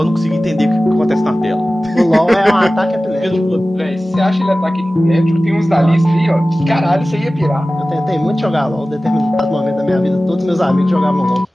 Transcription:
<<
  \new Staff \with { instrumentName = "Steel tongue drum" } { \time 6/8 \key a \major \tempo 4. = 73 << { c'''8 cis''8 fis''4 a''8 fis''8~ | fis''8 r4 a''8 cis''8 cis''8~ | cis''8 r4 c'''8 b''4~ | b''8 r4 c'''8 a''8 a''8~ |
a''8 r4 b''8 fis''8 fis''8~ | fis''8 r4 a''8 cis''8 cis''8~ | cis''8 r4 c'''8 b''8 b''8 | } \\ { a4 r8 fis'4 r8 | a4 r8 fis''4 r8 | fis'4 r2 | e'4 r2 |
cis'4 r2 | a4 r8 fis''4 r8 | fis'4 r2 | } >> }
  \new Staff \with { instrumentName = "Steel tongue drum" } { \clef bass \time 6/8 \key a \major r4 a8 a4. | r4. a4. | fis4. fis4. | e4. e4. |
d4. d4. | r4. a4. | fis4. fis4. | }
>>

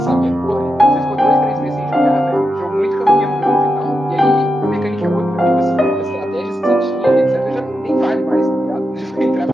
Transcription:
<<
  \new Staff \with { instrumentName = "Upright piano" } { \time 6/8 \key c \minor \tempo 4. = 51 r4 aes''8 g''4 f''8 | r4 aes''8 g''4 g''8~ | g''4 f''8 ees''4 d''8 | c''2~ c''8 r8 | }
  \new Staff \with { instrumentName = "Upright piano" } { \time 6/8 \key c \minor f,8 c8 <d c' d'>8 <d c' d'>8 d8 <d c' d'>8 | g,8 g8 <d b g'>8 <d b g'>8 d8 <d b g'>8 | aes,8 f8 <c' f'>8 g,8 g8 <b f'>8 | c,8 g,8 <g c' ees'>8 <g c' ees'>8 g8 <g c' ees'>8 | }
>>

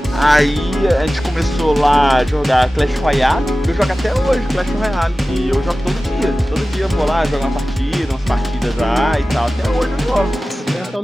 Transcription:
<<
  \new Staff \with { instrumentName = "Synth stab" } { \time 4/4 \key e \lydian \tempo 4 = 175 <fis b cis' e' gis'>4. <fis b cis' e' gis'>8 <fis b cis' e' gis'>2 | <fis b cis' e' gis'>4. <fis b cis' e' gis'>2~ <fis b cis' e' gis'>8 | <fis b cis' e' gis'>4. <fis b cis' e' gis'>8 <fis b cis' e' gis'>2 | <fis b cis' e' gis'>4. <fis b cis' e' gis'>4.~ <fis b cis' e' gis'>16 <fis b cis' e' fis'>8. |
<fis b cis' e' gis'>4. <fis b cis' e' gis'>8 <fis b cis' e' gis'>2 | <fis b cis' e' gis'>4. <fis b cis' e' gis'>2 r8 | <fis ais dis' e' gis'>4. <fis ais dis' e' gis'>8 <fis ais dis' e' gis'>2 | <fis ais dis' e' gis'>4. <fis ais dis' e' gis'>2~ <fis ais dis' e' gis'>8 | }
  \new Staff \with { instrumentName = "808-style bass" } { \clef bass \time 4/4 \key e \lydian e,,2~ e,,8 b,,4. | e,,2~ e,,8 r4 b,,8 | e,,2~ e,,8 b,,4. | e,,2~ e,,8 r8 e,,4 |
e,,2~ e,,8 b,,4. | e,,2~ e,,8 r4 fis,,8 | fis,,2~ fis,,8 cis,4. | fis,,2 r2 | }
  \new DrumStaff \with { instrumentName = "Drums" } \drummode { \time 4/4 <cymc hh bd cymr>16 sn16 <hh cymr sn>16 cymr16 <hh cymr sn>16 sn16 <hh bd cymr>8 <hh cymr>8 <hh bd cymr sn>16 cymr16 <hh hho sn>16 cymr16 <hh cymr sn>16 sn16 | <hh bd cymr>16 <cymr sn>16 <hh cymr sn>8 <hh cymr sn>16 sn16 <hh cymr>16 sn16 <hh cymr>16 sn16 <hh bd cymr>8 <hh cymr sn>16 <bd cymr>16 <hh cymr>8 | <hh bd cymr>16 sn16 <hh cymr sn>16 cymr16 <hh cymr sn>16 sn16 <hh bd cymr>8 <hh cymr>8 <hh bd cymr sn>16 cymr16 <hh hho sn>16 cymr16 <hh cymr sn>16 sn16 | <hh bd cymr>16 <cymr sn>16 <hh cymr sn>8 <hh cymr sn>16 sn16 <hh cymr>16 sn16 <hh cymr>16 sn16 <hh bd cymr>8 <hh cymr sn>16 <bd cymr>16 <hh cymr>8 |
<hh bd cymr>16 sn16 <hh cymr sn>16 cymr16 <hh cymr sn>16 sn16 <hh bd cymr>8 <hh cymr>8 <hh bd cymr sn>16 cymr16 <hh hho sn>16 cymr16 <hh cymr sn>16 sn16 | <hh bd cymr>16 <cymr sn>16 <hh cymr sn>8 <hh cymr sn>16 sn16 <hh cymr>16 sn16 <hh cymr>16 sn16 <hh bd cymr>8 <hh cymr sn>16 <bd cymr>16 <hh cymr>8 | <hh bd cymr>16 sn16 <hh cymr sn>16 cymr16 <hh cymr sn>16 sn16 <hh bd cymr>8 <hh cymr>8 <hh bd cymr>16 cymr16 <hh hho sn>16 cymr16 <hh cymr sn>16 sn16 | <hh bd cymr>16 <cymr sn>16 <hh cymr sn>8 <hh cymr sn>16 sn16 <hh cymr>16 sn16 <hh cymr sn>16 <cymr sn>32 <cymr sn>32 <hh cymr sn>8 <hh cymr sn>16 cymr16 <hh cymr>8 | }
>>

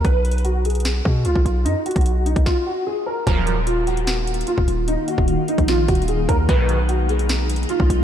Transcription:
<<
  \new Staff \with { instrumentName = "Grand piano" } { \time 4/4 \key ees \minor \tempo 4 = 149 b'4 fis'8 aes'4. f'4 | ees'8 fis'4 ees'8 f'8 fis'8 aes'8 bes'8 | bes'4 f'8 ges'4. f'4 | ees'8 ges'4 ees'8 f'8 ges'8 aes'8 bes'8 |
b'4 fis'8 gis'4. f'4 | }
  \new Staff \with { instrumentName = "Ambient pad" } { \time 4/4 \key ees \minor r1 | r1 | <ees bes ees' f''>1~ | <ees bes ees' f''>1 |
<gis b dis'>1 | }
  \new Staff \with { instrumentName = "Analog polysynth" } { \clef bass \time 4/4 \key ees \minor r1 | r1 | <ges, bes, f>8. r2. r16 | r1 |
<gis, b, dis>8. r2. r16 | }
  \new Staff \with { instrumentName = "808-style bass" } { \clef bass \time 4/4 \key ees \minor b,,2~ b,,8 b,8 des,16 b,,16 b,,8 | fis,16 r8 b,,4 b,,16 r2 | ees,,2. r16 ees,,16 ees,,8~ | ees,,16 r8 ees,,8 r8 bes,,8. ees,,4 ees,8 |
b,,2. r16 b,,16 b,,8 | }
  \new DrumStaff \with { instrumentName = "Drums" } \drummode { \time 4/4 \tuplet 3/2 { <hh bd>16 r16 r16 hh16 hh16 hh16 } hh8 hh32 hh32 hh32 hh32 <hh sn>8 bd8 hh16 bd16 hh8 | hh8 hh32 hh32 <hh bd>32 hh32 hh8 hh16 <hh bd>16 <bd sn>4 r4 | <hh bd>8 hh8 hh8 hh16 hh16 \tuplet 3/2 { <hh sn>16 r16 r16 hh16 hh16 hh16 } hh16 bd16 hh8 | hh8 hh16 bd16 hh8 hh16 <hh bd>16 \tuplet 3/2 { <hh sn>16 r16 r16 <hh bd>16 hh16 hh16 } hh8 <hh bd>8 |
<hh bd>8 hh8 hh8 hh16 hh16 \tuplet 3/2 { <hh sn>16 r16 r16 hh16 hh16 hh16 } hh16 bd16 hh8 | }
>>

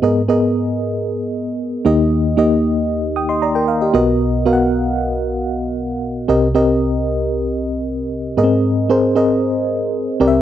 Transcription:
<<
  \new Staff \with { instrumentName = "FM electric piano" } { \time 4/4 \key aes \lydian \tempo 4 = 115 << { r1 | r2 <g'' ees'''>16 <ees'' c'''>16 <d'' bes''>16 <bes' g''>16 f''16 <g' ees''>8 r16 | r1 | r1 |
r1 | } \\ { <ces' aes' bes' ees''>8 <ces' aes' bes' ees''>4. r4. <bes ees' g' ees''>8~ | <bes ees' g' ees''>8 <bes ees' g' ees''>4. r4. <b fis' ais' dis''>8~ | <b fis' ais' dis''>8 <b fis' ais' f'' fis''>4. r2 | <c' g' bes' ees''>8 <c' g' bes' ees''>4. r2 |
<ces' c' aes' bes' ees''>8 r8 <c' aes' bes' c''>8 <c' aes' bes' ees''>4. r8 <c' g' bes' d'' e''>8 | } >> }
  \new Staff \with { instrumentName = "FM electric piano" } { \clef bass \time 4/4 \key aes \lydian aes,2.~ aes,8 <ees, ees>8~ | <ees, ees>2.~ <ees, ees>8 <b,, b,>8~ | <b,, b,>2.~ <b,, b,>8 r8 | <c, c>1 |
aes,2.~ aes,8 <c, c>8 | }
>>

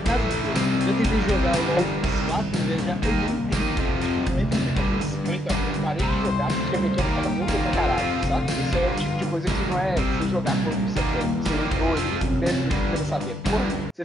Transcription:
<<
  \new Staff \with { instrumentName = "Lead electric guitar" } { \time 4/4 \key g \minor \tempo 4 = 121 r1 | r1 | r1 | c''2 bes'16 g'8 f'8. f'8~ |
f'2~ f'8 r4. | r1 | r1 | }
  \new Staff \with { instrumentName = "Tonewheel organ" } { \time 4/4 \key g \minor <e a e' a'>4 <g c' g' c''>4 <bes d' g' bes'>2 | r1 | r1 | r1 |
r1 | r1 | r1 | }
  \new Staff \with { instrumentName = "Overdriven electric guitar" } { \clef bass \time 4/4 \key g \minor <a, e a>4 <c g c'>4 <g, d g>8 <c g c'>8 <g, d g>4 | <c ees g>8 <c ees>8 <c ees>8 <c ees>8 <ees bes ees'>8 <ees bes>8 <ees bes ees'>8 <f, c f>8 | <f, c f>8 <f, c>8 <f, c>8 <g, d g>8 <g, d>8 <g, d>8 <g, d g>8 <g, d>8 | <c g c'>8 <c g>8 <c g>8 <c g>8 <ees g bes>8 <ees g>8 <ees g bes>8 <f c' f'>8 |
<f c' f'>8 <f c'>8 <f c'>8 <g, d g>8 <g, d>8 <g, d>8 <g, d g>8 <g, d>8 | <c g c'>8 <c g>8 <c g>8 <c g>8 <ees g bes>8 <ees g>8 <ees g bes>8 <f c' f'>8 | <f c' f'>8 <f c'>8 <f c'>8 <g, d g>8 <g, d>8 <g, d>8 <g, d g>8 <g, d>8 | }
  \new Staff \with { instrumentName = "Overdriven electric guitar" } { \clef bass \time 4/4 \key g \minor <a, e a>4 <c g c'>4 <g, d g>8 <c g c'>8 <g, d g>4 | <c g c'>8 <c g>8 <c g>8 <c g>8 <ees bes ees'>8 <ees bes>8 <ees bes ees'>8 <f, c f>8 | <f, c f>8 <f, c>8 <f, c>8 <g, d g>8 <g, d>8 <g, d>8 <g, d g>8 <g, d>8 | <c g c'>8 <c g>8 <c g>8 <c g>8 <ees bes ees'>8 <ees bes>8 <ees bes ees'>8 <f, c f>8 |
<f, c f>8 <f, c>8 <f, c>8 <g, d g>8 <g, d>8 <g, d>8 <g, d g>8 <g, d>8 | <c g c'>8 <c g>8 <c g>8 <c g>8 <ees bes ees'>8 <ees bes>8 <ees bes ees'>8 <f, c f>8 | <f, c f>8 <f, c>8 <f, c>8 <g, d g>8 <g, d>8 <g, d>8 <g, d g>8 <g, d>8 | }
  \new Staff \with { instrumentName = "Picked electric bass" } { \clef bass \time 4/4 \key g \minor a,,4 c,4 g,,8 c,8 g,,4 | c,4 bes,,4 ees,8. c,8 r16 f,8~ | f,8 d,4 g,8 r16 g,8 r8 g,8 r16 | c,4 d,4 ees,8. ees,8 r16 f,8~ |
f,8 d,4 g,8 r16 g,8 r16 d,8 c,8 | c,4 bes,,4 ees,8. e,8 r16 f,8~ | f,8 fis,4 g,8 r16 g,8 r8 g,8 r16 | }
  \new DrumStaff \with { instrumentName = "Drums" } \drummode { \time 4/4 <hh bd>8 hh16 sn16 <hh sn tamb>8 hh8 <hh bd>8 <hh bd>8 <hh sn tamb>8 hh8 | <cymc bd>8 hh8 <hh sn tamb>8 hh8 <hh bd>8 hh8 <hh bd sn tamb>8 <hh bd>8 | hh8 <hh bd>8 <hh sn tamb>8 <hh bd>8 hh8 hh8 <hh bd sn tamb>8 hh8 | <hh bd>8 hh8 <hh sn tamb>8 hh8 <hh bd>8 hh8 <hh bd sn tamb>8 <hh bd>8 |
hh8 <hh bd>8 <hh sn tamb>8 <hh bd>8 hh8 hh8 <hh bd sn tamb>8 hh8 | <hh bd>8 hh8 <hh sn tamb>8 hh8 <hh bd>8 hh8 <hh bd sn tamb>8 <hh bd>8 | hh8 <hh bd>8 <hh sn tamb>8 <hh bd>8 hh8 hh8 <hh bd sn tamb>8 hh8 | }
>>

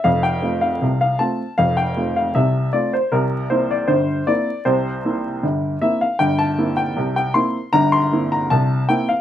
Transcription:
<<
  \new Staff \with { instrumentName = "Upright piano" } { \time 2/4 \key f \major \tempo 4 = 78 f''16 g''8 f''8 f''16 a''8 | f''16 g''8 f''16 e''8 d''16 c''16 | bes'8 c''16 d''16 c''8 d''8 | c''4 r8 e''16 f''16 |
g''16 a''8 g''8 g''16 c'''8 | bes''16 c'''8 bes''16 a''8 g''16 f''16 | }
  \new Staff \with { instrumentName = "Upright piano" } { \time 2/4 \key f \major <f,, f,>8 <a c' f'>8 <c, c>8 <a c' f'>8 | <f,, f,>8 <a c' f'>8 <c, c>8 <a c' f'>8 | <c, c>8 <bes c' e'>8 <g,, g,>8 <bes c' e'>8 | <c, c>8 <bes c' e'>8 <g,, g,>8 <bes c' e'>8 |
<g,, g,>8 <bes c' e'>8 <c, c>8 <bes c' e'>8 | <g,, g,>8 <bes c' e'>8 <c, c>8 <bes c' e'>8 | }
>>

